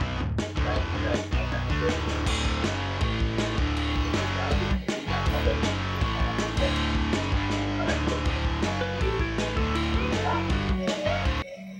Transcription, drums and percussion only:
0.01 kick loud
0.01 floor tom medium
0.20 floor tom medium
0.38 snare loud
0.38 floor tom medium
0.57 kick loud
0.57 floor tom medium
0.76 kick loud
0.76 floor tom medium
0.95 floor tom medium
1.14 snare loud
1.14 floor tom medium
1.33 kick loud
1.33 floor tom medium
1.52 floor tom medium
1.70 kick loud
1.70 floor tom medium
1.89 snare loud
1.89 floor tom medium
2.07 snare medium
2.26 kick loud
2.26 crash loud
2.26 crash medium
2.45 kick medium
2.64 snare loud
2.64 crash medium
3.01 kick loud
3.01 crash medium
3.20 kick medium
3.38 snare loud
3.38 crash medium
3.58 kick loud
3.77 crash medium
3.96 kick medium
4.14 snare loud
4.14 crash medium
4.51 kick loud
4.51 crash medium
4.71 kick medium
4.88 snare loud
4.88 crash medium
5.26 kick loud
5.26 crash medium
5.45 kick medium
5.63 snare loud
5.63 crash medium
6.01 kick loud
6.01 crash medium
6.20 kick medium
6.38 snare loud
6.38 crash medium
6.57 kick loud
6.57 crash loud
6.76 crash medium
6.95 kick medium
7.13 snare loud
7.13 crash medium
7.32 kick loud
7.50 snare medium
7.88 snare loud
8.07 snare medium
8.25 kick loud
8.25 crash medium
8.45 kick medium
8.63 snare loud
8.63 crash medium
9.01 kick loud
9.01 crash medium
9.19 kick medium
9.38 snare loud
9.38 crash medium
9.57 kick loud
9.75 crash medium
9.94 kick medium
10.12 snare loud
10.12 crash medium
10.50 kick loud
10.50 crash medium
10.69 kick medium
10.87 snare loud
10.87 crash medium
11.25 kick loud
11.25 crash medium

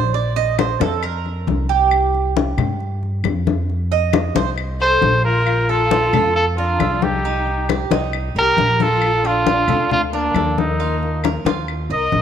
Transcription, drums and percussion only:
0.15 high conga soft
0.37 high conga soft
0.59 high conga medium
0.59 claves medium
0.81 high conga medium
1.03 high conga soft
1.03 claves medium
1.26 high conga soft
1.48 high conga medium
1.91 high conga soft
1.91 claves medium
2.15 high conga soft
2.37 high conga medium
2.58 high conga soft
2.58 low conga medium
2.58 claves medium
2.80 high conga soft
3.03 high conga soft
3.24 high conga medium
3.24 claves medium
3.47 high conga medium
3.69 high conga soft
3.92 high conga soft
4.13 high conga loud
4.13 claves medium
4.36 high conga loud
4.58 high conga soft
4.58 claves medium
4.80 high conga soft
5.02 high conga medium
5.47 high conga soft
5.47 claves medium
5.69 high conga soft
5.91 high conga medium
6.14 high conga soft
6.14 low conga medium
6.14 claves medium
6.36 high conga soft
6.58 high conga soft
6.80 high conga medium
6.80 claves medium
7.02 high conga medium
7.24 high conga soft
7.47 high conga soft
7.69 high conga medium
7.69 claves medium
7.91 high conga loud
8.13 high conga soft
8.13 claves medium
8.36 high conga soft
8.58 high conga medium
8.80 high conga medium
9.02 high conga soft
9.02 claves medium
9.24 high conga soft
9.47 high conga medium
9.68 high conga soft
9.68 low conga medium
9.68 claves medium
9.91 high conga soft
9.91 low conga medium
10.14 high conga soft
10.35 high conga medium
10.35 claves medium
10.58 high conga medium
10.81 high conga soft
11.03 high conga soft
11.24 high conga medium
11.24 claves medium
11.46 high conga loud
11.68 high conga soft
11.68 claves medium
11.90 high conga soft
12.12 high conga medium

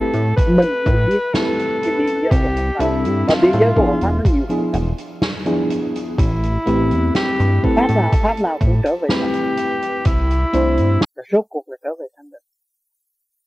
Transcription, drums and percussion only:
0.13 closed hi-hat medium
0.38 kick loud
0.38 closed hi-hat loud
0.62 closed hi-hat medium
0.86 kick loud
0.86 closed hi-hat medium
1.11 closed hi-hat medium
1.34 snare loud
1.34 closed hi-hat loud
1.59 closed hi-hat medium
1.83 closed hi-hat medium
2.07 closed hi-hat medium
2.31 kick loud
2.31 closed hi-hat medium
2.57 closed hi-hat medium
2.80 closed hi-hat medium
3.05 closed hi-hat medium
3.28 snare loud
3.28 closed hi-hat medium
3.53 closed hi-hat medium
3.77 kick medium
4.01 closed hi-hat soft
4.25 kick loud
4.25 closed hi-hat medium
4.50 closed hi-hat soft
4.74 closed hi-hat medium
4.98 closed hi-hat medium
5.22 snare loud
5.22 closed hi-hat medium
5.46 closed hi-hat medium
5.70 closed hi-hat medium
5.96 closed hi-hat medium
6.19 kick loud
6.19 closed hi-hat medium
6.44 closed hi-hat medium
6.67 closed hi-hat medium
6.91 closed hi-hat soft
7.15 snare loud
7.15 closed hi-hat medium
7.40 closed hi-hat medium
7.64 kick medium
7.88 closed hi-hat medium
8.12 kick loud
8.12 closed hi-hat loud
8.36 closed hi-hat medium
8.60 kick loud
8.60 closed hi-hat medium
8.85 closed hi-hat medium
9.09 snare loud
9.09 closed hi-hat medium
9.33 closed hi-hat medium
9.57 closed hi-hat medium
9.82 closed hi-hat medium
10.05 kick loud
10.05 closed hi-hat loud
10.31 closed hi-hat medium
10.53 closed hi-hat medium
10.78 closed hi-hat medium
11.01 snare loud
11.01 closed hi-hat medium

